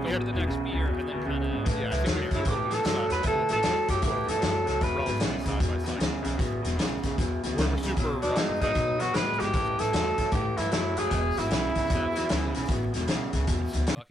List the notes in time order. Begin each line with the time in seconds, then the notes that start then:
0.07 A1 E2 B2
0.33 E1 E2 B2
0.47 B1 E2 C#3
0.72 C#2 E2 C#3
0.86 E2 B2
1.11 D2 E2 B2
1.25 C#2 E2 C#3
1.51 G#1 E2 C#3
1.65 A1 A2 E3, kick, snare, closed hi-hat
1.90 C#2 A2 E3, snare, closed hi-hat
2.05 E2 A2 F#3, snare, closed hi-hat
2.30 F#2 A2 F#3, kick, snare, closed hi-hat
2.35 E4
2.44 A2 E3, kick, snare, closed hi-hat
2.48 G4
2.70 A2 E3 A4, snare, closed hi-hat
2.84 G2 A2 F#3, snare, closed hi-hat
3.08 E2 A2 F#3 B4, snare, closed hi-hat
3.23 D2 A2 E3, kick, snare, closed hi-hat
3.27 A4
3.49 A1 A2 E3 A4, snare, closed hi-hat
3.63 E2 A2 F#3, snare, closed hi-hat
3.87 F#2 A2 F#3 G4, kick, snare, closed hi-hat
4.01 A2 E3 G4, kick, snare, closed hi-hat
4.26 G2 A2 E3 A4, snare, closed hi-hat
4.41 F#2 A2 F#3, snare, closed hi-hat
4.66 C#2 A2 F#3 A4, snare, closed hi-hat
4.80 E1 E2 B2 B4, kick, snare, closed hi-hat
5.06 G#1 E2 B2, snare, closed hi-hat
5.20 B1 E2 C#3, snare, closed hi-hat
5.44 C#2 E2 C#3, kick, snare, closed hi-hat
5.59 E2 B2, kick, snare, closed hi-hat
5.84 E2 B2, snare, closed hi-hat
5.98 D2 E2 C#3, snare, closed hi-hat
6.22 B1 E2 C#3, snare, closed hi-hat
6.37 A1 E2 B2, kick, snare, closed hi-hat
6.62 E1 E2 B2, snare, closed hi-hat
6.77 B1 E2 C#3, snare, closed hi-hat
7.03 C#2 E2 C#3, kick, snare, closed hi-hat
7.18 E2 B2, kick, snare, closed hi-hat
7.43 D2 E2 B2, snare, closed hi-hat
7.57 C#2 E2 C#3, snare, closed hi-hat
7.82 C#2 E2 C#3, snare, closed hi-hat
7.97 B1 B2 F#3, kick, snare, closed hi-hat
8.21 D#2 B2 F#3 D4, snare, closed hi-hat
8.35 F#2 B2 G#3 D#4, snare, closed hi-hat
8.60 G#2 B2 G#3 D#4, kick, snare, closed hi-hat
8.74 B2 F#3, kick, snare, closed hi-hat
8.98 B2 F#3 F#4, snare, closed hi-hat
9.13 A2 B2 G#3 B4, snare, closed hi-hat
9.39 G#1 B2 G#3 G4, snare, closed hi-hat
9.53 A1 A2 E3, kick, snare, closed hi-hat
9.78 A1 A2 E3 A4, snare, closed hi-hat
9.91 E2 A2 F#3, snare, closed hi-hat
10.17 F#2 A2 F#3, kick, snare, closed hi-hat
10.32 A2 E3 G4, kick, snare, closed hi-hat
10.57 G2 A2 E3 E4, snare, closed hi-hat
10.71 F#2 A2 F#3 E4, snare, closed hi-hat
10.97 F#1 A2 F#3 G#4, snare, closed hi-hat
11.10 E1 E2 B2, kick, snare, closed hi-hat
11.36 G#1 E2 B2 E4, snare, closed hi-hat
11.49 B1 E2 C#3, snare, closed hi-hat
11.75 C#2 E2 C#3, kick, snare, closed hi-hat
11.90 E2 B2, kick, snare, closed hi-hat
12.15 E2 B2, snare, closed hi-hat
12.29 D2 E2 C#3, snare, closed hi-hat
12.55 B1 E2 C#3, snare, closed hi-hat
12.68 A1 E2 B2, kick, snare, closed hi-hat
12.93 E1 E2 B2, snare, closed hi-hat
13.08 E2 C#3, snare, closed hi-hat
13.33 C#2 E2 C#3, kick, snare, closed hi-hat
13.47 E2 B2, kick, snare, closed hi-hat
13.72 D2 E2 B2, snare, closed hi-hat
13.87 E2 C#3, snare, closed hi-hat